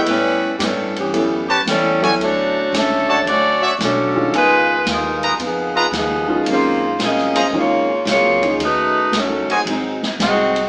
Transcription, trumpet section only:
X:1
M:4/4
L:1/8
Q:"Swing" 1/4=112
K:F#dor
V:1 name="Trumpet section"
z4 z [=GBca] z [Fc=d^g] | z3 [Fc=da] z [Fcde] z2 | z3 [^EBd^a] z [EBda] z2 | z3 [G^B^e^a] z4 |
z3 [F^Bdg] z4 |]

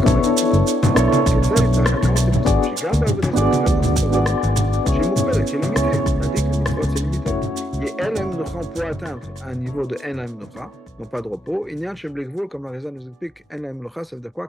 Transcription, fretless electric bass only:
X:1
M:4/4
L:1/16
Q:"Swing 16ths" 1/4=100
K:Bdor
V:1 name="Fretless electric bass" clef=bass
B,,, z2 F,,, z2 B,,, z B,,, z B,,,2 z B,,,2 z | G,,, z2 D,, z2 G,,, z D,,2 G,,,2 z G,,,2 z | C,, z2 G,,, z2 C,, z C,, z C,,2 z C,,2 z | F,,, z2 C,, z2 F,,, z F,,, z F,,,2 z F,,,2 z |
B,,, z2 F,,, z2 B,,, z B,,, z B,,,2 z B,,,2 z | G,,, z2 D,, z2 G,,, z G,,, z D,,2 z G,,,2 z |]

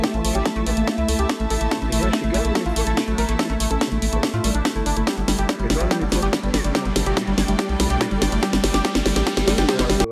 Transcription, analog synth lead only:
X:1
M:4/4
L:1/16
Q:1/4=143
K:none
V:1 name="Analog synth lead"
G A, A, G A, A, z A, A, E A, G A, A, A A, | A A, A, A A, A, z A, A, F A, A A, A, _B A, | A A, A, A A, A, z A, A, F A, D A, A, D A, | G G, G, G G, G, z G, G G, G, G G, G, z G, |
G G, G, G G, G, z G, G G, G, G G, G, z G, | G G, G, G G G, G, G G G, G, G G G, G, G |]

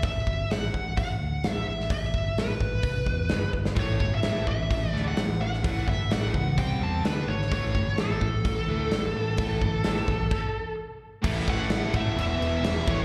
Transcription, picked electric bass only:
X:1
M:4/4
L:1/8
Q:1/4=128
K:Edor
V:1 name="Picked electric bass" clef=bass
A,,, G,,, A,,, A,,, A,,, D,, A,,, A,,, | A,,, G,,, A,,, A,,, =C,, E,, G,,, G,,, | A,,, G,,, A,,, A,,, A,,, D,, A,,, A,,, | A,,, G,,, A,,, C,, =C,, E,, D,, ^G,,, |
A,,, G,,, A,,, A,,, A,,, D,, A,,, A,,, | A,,, G,,, A,,, B,,, z4 | A,,, A,,, A,,, A,,, E,,, E,,, E,,, A,,, |]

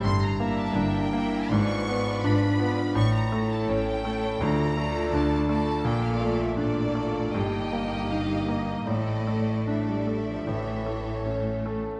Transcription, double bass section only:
X:1
M:4/4
L:1/16
Q:1/4=81
K:Aphr
V:1 name="Double bass section" clef=bass
G,,,4 G,,,4 ^G,,,4 G,,,4 | A,,,4 A,,,4 D,,4 D,,4 | B,,,4 A,,,4 G,,,8 | A,,,8 A,,,6- A,,, z |]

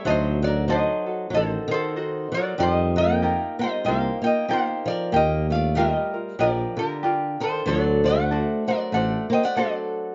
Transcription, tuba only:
X:1
M:4/4
L:1/8
Q:"Swing" 1/4=95
K:Dphr
V:1 name="Tuba" clef=bass
D,,4 A,,, z3 | F,,4 C,, z3 | E,,4 B,,, z3 | D,,4 A,,, z3 |]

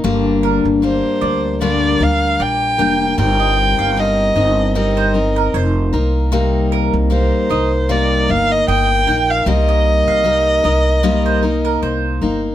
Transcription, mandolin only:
X:1
M:4/4
L:1/16
Q:"Swing 16ths" 1/4=76
K:Cm
V:1 name="Mandolin"
z2 B z3 d z4 z d z g z | z e z f2 z e z2 c z B c3 z | z2 B z3 e z4 z e z g z | z e z f2 z e z2 c z B c3 z |]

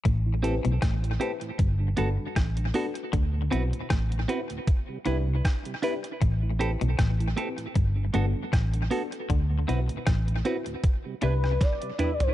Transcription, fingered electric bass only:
X:1
M:4/4
L:1/16
Q:"Swing 16ths" 1/4=78
K:Ador
V:1 name="Fingered electric bass" clef=bass
A,,,3 B,,, A,,,2 z2 G,,,2 G,,, z A,,,2 z2 | D,,2 B,,, z A,,,2 z4 C,,2 z4 | A,,,3 B,,, A,,,2 z2 G,,,2 G,,, z A,,,2 z2 | D,,2 B,,, z A,,,2 z4 C,,2 z4 |]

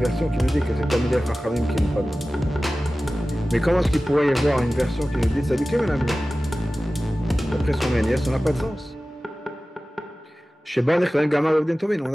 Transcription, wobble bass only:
X:1
M:4/4
L:1/8
Q:"Swing 16ths" 1/4=139
K:Dm
V:1 name="Wobble bass" clef=bass
A,,,2 D,,4 z D,, | D,,6 A,,,2- | A,,,2 z2 D,,2 A,,,2 | D,,6 A,,,2- |
A,,,2 D,,4 C,,2 | z8 | z8 |]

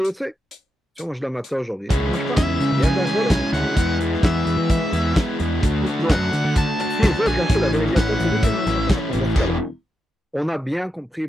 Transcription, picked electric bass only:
X:1
M:4/4
L:1/16
Q:1/4=129
K:Emix
V:1 name="Picked electric bass" clef=bass
z16 | C,,2 z2 E,,2 C, C,2 z3 B,,, z D,, z | E,,4 E,,2 E,, E,2 z E,,2 z2 E,,2 | D,,2 z2 F,,2 D, D,2 z3 C,, z ^A,,, z |
A,,,4 A,,,2 A,,, A,,2 z A,,,2 z2 A,,,2 | E,,,2 z12 z2 |]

